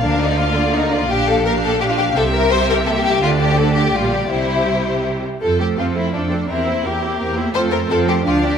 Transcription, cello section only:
\new Staff \with { instrumentName = "Cello section" } { \time 3/4 \key bes \major \tempo 4 = 169 d2. | \key f \major bes,2. | c2. | d2 bes,4 |
c2~ c8 r8 | r4 c'4 d'4 | c'4 bes2 | a4 c'4 d'4 | }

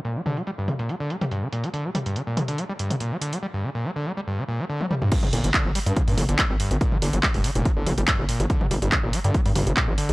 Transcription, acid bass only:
\new Staff \with { instrumentName = "Acid bass" } { \clef bass \time 4/4 \key g \phrygian \tempo 4 = 142 bes,16 g16 d16 g16 g16 g,16 d16 bes,16 g16 d16 g16 g16 g,16 d16 bes,16 g16 | d16 g16 g16 g,16 d16 bes,16 g16 d16 g16 g16 g,16 d16 bes,16 g16 d16 g16 | g16 g,16 d16 bes,16 g16 d16 g16 g16 g,16 d16 bes,16 g16 d16 g16 g16 g,16 | g,16 d16 bes,16 g16 d16 g16 g16 g,16 d16 bes,16 g16 d16 g16 g16 g,16 d16 |
bes,16 g16 d16 g16 g16 g,16 d16 bes,16 g16 d16 g16 g16 g,16 d16 bes,16 g16 | d16 g16 g16 g,16 d16 bes,16 g16 d16 g16 g16 g,16 d16 bes,16 g16 d16 g16 | }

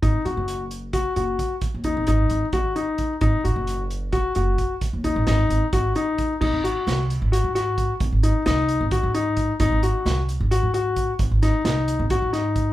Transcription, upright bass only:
\new Staff \with { instrumentName = "Upright bass" } { \clef bass \time 7/8 \key aes \mixolydian \tempo 4 = 132 aes,,16 r16 aes,,16 ges,,4.~ ges,,16 ges,,8 r8 | r16 ees,8 aes,,16 aes,,8 aes,,16 r16 aes,,8 r4 | aes,,16 r16 aes,,16 ges,,4.~ ges,,16 ges,,8 r8 | r16 ees,8 aes,,16 aes,,8 aes,,16 r16 aes,,8 r4 |
aes,,16 aes,,8 r16 c,8. aes,,8 aes,4~ aes,16 | aes,,16 aes,,8 r16 c,8. aes,,8 aes,4~ aes,16 | aes,,16 aes,,8 r16 c,8. aes,,8 aes,4~ aes,16 | aes,,16 aes,,8 r16 c,8. aes,,8 aes,4~ aes,16 | }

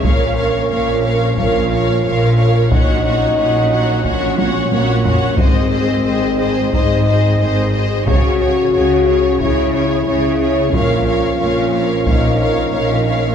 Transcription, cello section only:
\new Staff \with { instrumentName = "Cello section" } { \clef bass \time 4/4 \key bes \minor \tempo 4 = 90 bes,4 bes,4 bes,4 bes,4 | bes,4 bes,4 bes,4 bes,4 | aes,4 aes,4 aes,4 aes,4 | des4 des4 des4 des4 |
bes,4 bes,4 bes,4 bes,4 | }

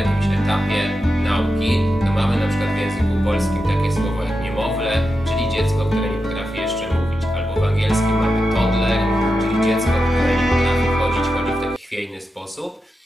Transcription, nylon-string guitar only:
\new Staff \with { instrumentName = "Nylon-string guitar" } { \time 6/8 \key a \mixolydian \tempo 4. = 61 g8 d'8 e'8 d'8 e'8 b'8 | g8 d'8 e'8 d'8 e'8 b'8 | a8 cis'8 e'8 cis'8 e'8 a'8 | a8 cis'8 e'8 cis'8 e'8 a'8 |
<a, e'>8 cis'8 e'8 e8 cis'8 e'8 | <e g'>8 d'8 g'8 b8 d'8 g'8 | }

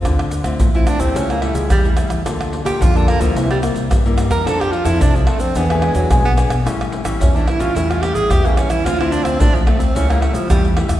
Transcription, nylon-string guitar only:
\new Staff \with { instrumentName = "Nylon-string guitar" } { \time 4/4 \key d \minor \tempo 4 = 109 << { <c' f' a'>8 r16 <a c' f'>8 <a c' f'>8 <g a e'>8. <g a e'>8 r16 <g a e'>8. | <bes f' a'>8. <bes f' a'>8 <bes f' a'>8 <g bes e'>8. <g bes e'>8. <g bes e'>8. | <c' d' a'>8 r16 <c' d' a'>8. <c' d' a'>8 <b d' gis'>16 <b d' gis'>8. <b d' gis'>16 r16 <b d' gis'>16 r16 | <g cis' e'>8. <g cis' e'>8 <g cis' e'>8 <g cis' e'>16 <g cis' e'>8 <g cis' e'>8. <g cis' e'>8. |
<a c' f'>16 <a c' f'>8. <a c' f'>8 <a c' f'>16 r16 <g a e'>16 <g a e'>8. <g a e'>8 <g a e'>16 r16 | } \\ { d4 a,4 cis4 cis4 | d4 d4 c4 g,4 | f4 c4 e4 b,4 | a,4 e4 a,4 e4 |
d4 a,4 cis4 cis4 | } >> }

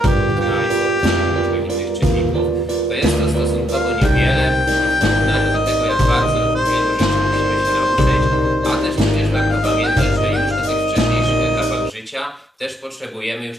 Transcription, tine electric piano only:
\new Staff \with { instrumentName = "Tine electric piano" } { \time 12/8 \key c \minor \tempo 4. = 60 <f' ais' b' d''>8 <f' ais' b' f''>8 <f' ais' b' d''>8 <f' ais' b' d''>8 <f' ais' b' d''>8 <f' ais' b' d''>8 <f' ais' b' f''>8 <f' ais' b' d''>8 <f' ais' b' d''>8 <f' ais' b' d''>8 <f' ais' b' d''>8 <f' ais' b' d''>8 | <ees' g' bes' d''>8 <ees' g' bes' c''>8 <ees' g' bes' d''>8 <ees' g' bes' d''>8 <ees' g' bes' d''>8 <ees' g' bes' d''>8 <ees' g' bes' d''>8 <ees' g' bes' d''>8 <ees' g' bes' d''>8 <ees' g' bes' f''>8 <ees' g' bes' d''>8 <ees' g' bes' d''>8 | <ees' g' bes' d''>8 <ees' g' bes' d''>8 <ees' g' bes' d''>8 <ees' g' bes' d''>8 <ees' g' bes' d''>8 <ees' g' bes' d''>8 <ees' g' bes' d''>8 <ees' g' bes' d''>8 <ees' g' bes' d''>8 <ees' g' bes' d''>8 <ees' g' bes' d''>8 <ees' g' bes' d''>8 | }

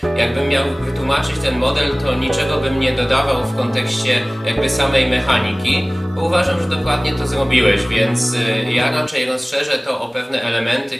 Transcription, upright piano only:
\new Staff \with { instrumentName = "Upright piano" } { \time 12/8 \key b \mixolydian \tempo 4. = 53 <fis' gis' d''>2. <g' b' cis''>2. | <dis' a' cis''>1. | }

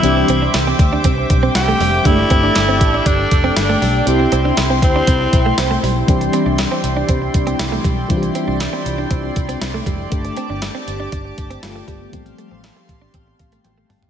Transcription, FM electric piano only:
\new Staff \with { instrumentName = "FM electric piano" } { \time 4/4 \key c \major \tempo 4 = 119 << { r1 | r1 | r1 | r1 |
r1 | r2. <a f'>8 <b g'>8~ | <b g'>8 r2 f''8 g''8 a''8 | } \\ { <e g c' d' g'>1 | <aes a d' g'>1 | <c' e' g'>1 | <e g c' d' g'>1 |
<e g c' d' f' g'>1 | <a d' g'>2. r4 | <f g a c' g'>1 | } >> }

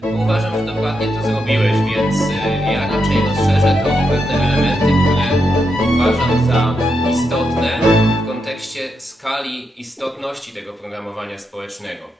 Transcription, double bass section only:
\new Staff \with { instrumentName = "Double bass section" } { \clef bass \time 4/4 \key a \major \tempo 4 = 122 a,,4 a,,4 a,,4 a,,4 | g,,4 g,,4 g,,4 g,,4 | fis,,4 fis,,4 fis,,4 fis,,4 | e,,4 e,,4 e,,4 e,,4 |
a,,8 r2. r8 | }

